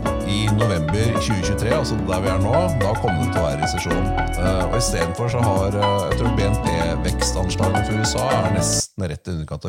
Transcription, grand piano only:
\new Staff \with { instrumentName = "Grand piano" } { \time 4/4 \key b \minor \tempo 4 = 109 cis''4 d''4 cis''8 b'4 r8 | cis''8 e''4 fis''8 e''8 fis''4 fis''8 | e''8 cis''2 b''4. | a''4. r8 fis''4 e''8 d''8 | }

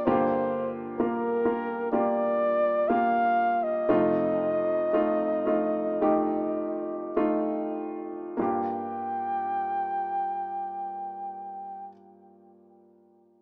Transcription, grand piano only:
<<
  \new Staff \with { instrumentName = "Grand piano" } { \time 4/4 \key g \minor \tempo 4 = 54 <bes f' g'>4 <bes f' bes'>8 <bes f' bes'>8 <bes f' g'>4 <bes f' g'>4 | <a ees' f'>4 <a ees' f'>8 <a ees' f'>8 <a ees' g'>4 <a ees' f'>4 | <bes f' g'>1 | }
  \new Staff \with { instrumentName = "Grand piano" } { \clef bass \time 4/4 \key g \minor <g, d>1 | <f, c>1 | g,1 | }
>>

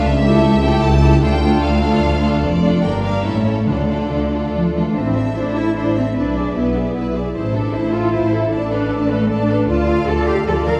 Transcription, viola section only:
\new Staff \with { instrumentName = "Viola section" } { \time 3/4 \key d \minor \tempo 4 = 152 r8 <a e'>4 <a e'>4 <a e'>8 | <a d'>8 <a d'>4 <a d'>4 <a d'>8 | r8 <a d'>8 <bes d'>8 <bes d'>8 <a cis'>8 <a cis'>8 | <a d'>8 <a d'>4 <a d'>4 <a d'>8 |
\key a \minor e'8 a'8 e'8 a'8 e'8 a'8 | e'8 gis'8 e'8 gis'8 e'8 gis'8 | e'8 a'8 e'8 a'8 e'8 a'8 | a'8 b'8 a'8 b'8 a'8 b'8 |
\key d \minor f'8 a'8 f'8 a'8 f'8 a'8 | }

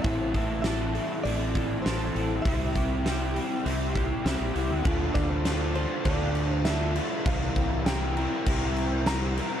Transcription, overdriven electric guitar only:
\new Staff \with { instrumentName = "Overdriven electric guitar" } { \time 4/4 \key d \minor \tempo 4 = 100 <a, e c' e' a'>8 <c' e' a'>8 <e c' e' a'>8 <c' e' a'>8 <a, e c' e' a'>8 <c' e' a'>8 <e c' e' a'>8 <c' e' a'>8 | <c g c' e' g'>8 <c' e' g'>8 <g c' e' g'>8 <c' e' g'>8 <c g c' e' g'>8 <c' e' g'>8 <g c' e' g'>8 <c' e' g'>8 | <d d' f' a'>4 <d d' f' a'>8 <d' f' a'>8 <d d' f' a'>4 <d d' f' a'>8 <d' f' a'>8 | <c e g c' e' bes'>4 <g c' e' bes'>8 <g c' e' bes'>8 <g c' e' bes'>4 <g c' e' bes'>8 <g c' e' bes'>8 | }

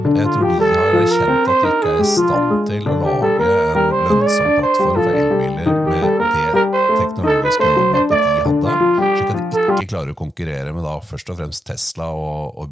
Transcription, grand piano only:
\new Staff \with { instrumentName = "Grand piano" } { \time 4/4 \key g \minor \tempo 4 = 171 <d d'>4 <f f'>8 <g g'>4 <f f'>4 <c' c''>8~ | <c' c''>8 <ees' ees''>4 <aes aes'>8 <f f'>8 <d' d''>8 <aes aes'>4 | <d d'>4 <g g'>8 <bes bes'>4 <g g'>4 <aes aes'>8~ | <aes aes'>8 <d' d''>4 <g g'>8 <f f'>8 <d' d''>8 <g g'>4 |
<ees ees'>4 <g g'>8 <bes bes'>4 <g g'>4 <a a'>8~ | <a a'>8 <ees' ees''>4 <a a'>8 <fis fis'>8 <d' d''>8 <a a'>4 | <d d'>4 <f f'>8 <g g'>4 <f f'>4 <g g'>8 | }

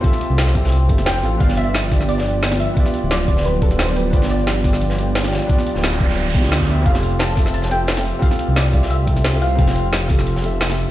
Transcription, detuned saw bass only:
\new Staff \with { instrumentName = "Detuned saw bass" } { \clef bass \time 4/4 \key g \mixolydian \tempo 4 = 176 r8. c,4.~ c,16 f,,4 a,,8 | g,,2.~ g,,8. r16 | r8. d,,2.~ d,,16 | g,,2.~ g,,8. r16 |
r8. d,,4.~ d,,16 d,4. | f,,2.~ f,,8. r16 | r8. c,2.~ c,16 | f,,2.~ f,,8. r16 | }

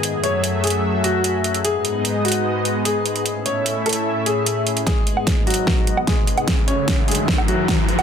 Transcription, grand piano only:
\new Staff \with { instrumentName = "Grand piano" } { \time 4/4 \key gis \phrygian \tempo 4 = 149 gis'8 cis''8 r8 gis'8 r8 fis'4. | gis'4. fis'4. gis'4~ | gis'8 cis''8 r8 a'8 r8 gis'4. | <gis gis'>4. <fis fis'>4. <gis gis'>4~ |
<gis gis'>8 <cis' cis''>8 r8 <gis gis'>8 r8 <fis fis'>4. | }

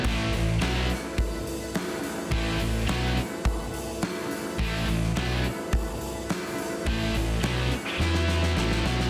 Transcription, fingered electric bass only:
\new Staff \with { instrumentName = "Fingered electric bass" } { \clef bass \time 4/4 \key e \phrygian \tempo 4 = 106 a,,8 a,,8 b,,8 r2 r8 | a,,8 a,,8 b,,8 r2 r8 | a,,8 a,,8 b,,8 r2 r8 | a,,8 a,,8 b,,8 r8 e,4 a,,8 b,,8 | }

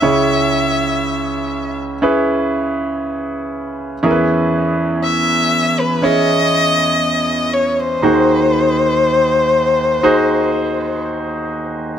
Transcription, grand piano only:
<<
  \new Staff \with { instrumentName = "Grand piano" } { \time 4/4 \key e \major \tempo 4 = 60 <cis' e' gis' cis''>2 <cis' e' gis' b'>2 | <cis' e' gis' ais' b'>2 <cis' e' gis' cis''>2 | <dis' fis' gis' bis'>2 <dis' fis' gis' bis'>2 | }
  \new Staff \with { instrumentName = "Grand piano" } { \clef bass \time 4/4 \key e \major <cis, cis>1 | <e, e>1 | <dis, dis>1 | }
>>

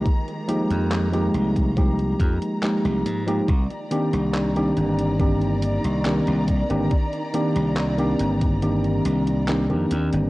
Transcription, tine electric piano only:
\new Staff \with { instrumentName = "Tine electric piano" } { \time 4/4 \key c \minor \tempo 4 = 70 r8 <f aes bes ees' g'>8. <f aes bes ees' g'>8. <f aes bes ees' g'>4 <f aes bes ees' g'>8. <f aes bes ees' g'>16 | r8 <ees bes c' d' g'>8. <ees bes c' d' g'>8. <ees bes c' d' g'>4 <ees bes c' d' g'>8. <ees bes c' d' g'>16 | r8 <ees bes c' d' g'>8. <ees bes c' d' g'>8. <ees bes c' d' g'>4 <ees bes c' d' g'>16 <ees bes c' d' g'>8. | }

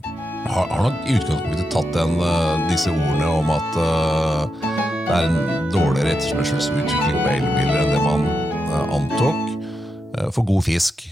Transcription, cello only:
\new Staff \with { instrumentName = "Cello" } { \clef bass \time 2/4 \key a \major \tempo 4 = 106 e'4 a'4 | fis'2 | e'4 gis'4 | a'4. r8 |
a16 gis8 fis16 e16 d16 e8 | fis8 e8 d4 | b16 a16 fis16 gis16 fis8 e8 | a8 fis8 gis4 |
a8 r4. | }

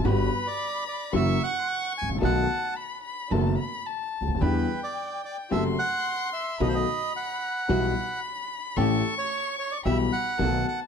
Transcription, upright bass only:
\new Staff \with { instrumentName = "Upright bass" } { \clef bass \time 4/4 \key e \minor \tempo 4 = 110 g,,16. r4. r32 fis,,16. r4 r16 gis,,32 a,,32 ais,,32 | b,,16. r4. r32 fis,,16. r4 r16 cis,32 d,32 dis,32 | e,16. r4. r32 fis,,16. r4. r32 | b,,16. r4. r32 b,,16. r4. r32 |
a,,16. r4. r32 b,,16. r8 r32 b,,16. r8 r32 | }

